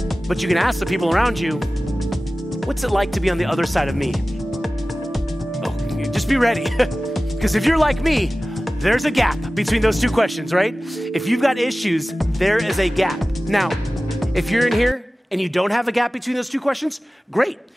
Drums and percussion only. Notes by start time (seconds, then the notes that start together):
0.10 kick, closed hi-hat, muted conga, shaker
0.24 closed hi-hat, high conga, shaker
0.36 low conga, shaker
0.50 muted conga, high conga, low conga, shaker
0.61 kick, cross-stick, closed hi-hat, shaker
0.75 closed hi-hat, muted conga, shaker
0.87 cross-stick, low conga, shaker
1.01 muted conga, shaker
1.11 kick, closed hi-hat, shaker
1.25 closed hi-hat, high conga, shaker
1.36 muted conga, low conga, shaker
1.51 closed hi-hat, mid tom, shaker
1.62 kick, cross-stick, closed hi-hat, muted conga, shaker
1.76 closed hi-hat, mid tom, shaker
1.87 muted conga, high conga, shaker
2.01 closed hi-hat, shaker
2.12 kick, closed hi-hat, mid tom, muted conga, shaker
2.26 closed hi-hat, high conga, shaker
2.38 shaker
2.51 muted conga, high conga, low conga, shaker
2.63 kick, cross-stick, closed hi-hat, shaker
2.77 closed hi-hat, muted conga, shaker
2.88 kick, low conga, shaker
3.03 muted conga, shaker
3.13 kick, closed hi-hat, high conga, shaker
3.27 closed hi-hat, high conga, shaker
3.38 muted conga, high conga, shaker
3.52 closed hi-hat, mid tom, shaker
3.63 kick, cross-stick, closed hi-hat, muted conga, shaker
3.77 closed hi-hat, low conga, shaker
3.89 muted conga, high conga, shaker
4.02 closed hi-hat, shaker
4.14 kick, closed hi-hat, muted conga, shaker
4.28 closed hi-hat, high conga, shaker
4.40 low conga, shaker
4.53 muted conga, high conga, low conga, shaker
4.64 kick, cross-stick, closed hi-hat, shaker
4.78 closed hi-hat, muted conga, shaker
4.89 cross-stick, low conga, shaker
5.03 muted conga, shaker
5.14 kick, closed hi-hat, shaker
5.28 closed hi-hat, high conga, shaker
5.39 muted conga, low conga, shaker
5.54 closed hi-hat, mid tom, shaker
5.65 kick, cross-stick, closed hi-hat, muted conga, shaker
5.79 closed hi-hat, mid tom, shaker
5.90 muted conga, high conga, shaker
6.04 closed hi-hat, shaker
6.15 kick, closed hi-hat, mid tom, muted conga, shaker
6.29 closed hi-hat, high conga, shaker
6.41 shaker
6.54 muted conga, high conga, low conga, shaker
6.66 kick, cross-stick, closed hi-hat, shaker
6.79 closed hi-hat, muted conga, shaker
6.91 low conga, shaker
7.05 muted conga, shaker
7.16 kick, closed hi-hat, high conga, shaker
7.30 closed hi-hat, high conga, shaker
7.41 muted conga, high conga, shaker
7.55 closed hi-hat, mid tom, shaker
7.66 kick, cross-stick, closed hi-hat, muted conga, shaker
7.80 closed hi-hat, low conga, shaker
7.92 muted conga, high conga, shaker
8.06 closed hi-hat, shaker
8.17 kick, closed hi-hat, muted conga, shaker
8.30 closed hi-hat, high conga, shaker
8.42 low conga, shaker
8.56 muted conga, high conga, low conga, shaker
8.67 kick, cross-stick, closed hi-hat, shaker
8.81 closed hi-hat, muted conga, shaker
8.92 cross-stick, low conga, shaker
9.06 muted conga, shaker
9.17 kick, closed hi-hat, shaker
9.31 closed hi-hat, high conga, shaker
9.43 muted conga, low conga, shaker
9.57 closed hi-hat, mid tom, shaker
9.68 kick, cross-stick, closed hi-hat, muted conga, shaker
9.82 closed hi-hat, mid tom, shaker
9.93 muted conga, high conga, shaker
10.08 closed hi-hat, shaker
12.20 kick, shaker
12.34 closed hi-hat, muted conga, high conga, shaker
12.46 shaker
12.59 closed hi-hat, high conga, shaker
12.71 kick, cross-stick, clap, muted conga, shaker
12.85 closed hi-hat, shaker
12.96 low conga, shaker
13.10 closed hi-hat, muted conga, shaker
13.21 kick, shaker
13.35 closed hi-hat, high conga, shaker
13.47 muted conga, shaker
13.60 closed hi-hat, mid tom, shaker
13.72 kick, cross-stick, clap, shaker
13.85 closed hi-hat, mid tom, muted conga, shaker
13.96 high conga, low conga, shaker
14.11 closed hi-hat, shaker
14.22 kick, shaker
14.35 closed hi-hat, muted conga, high conga, shaker
14.48 shaker
14.61 closed hi-hat, high conga, shaker
14.72 kick, cross-stick, clap, muted conga, shaker
14.86 closed hi-hat, shaker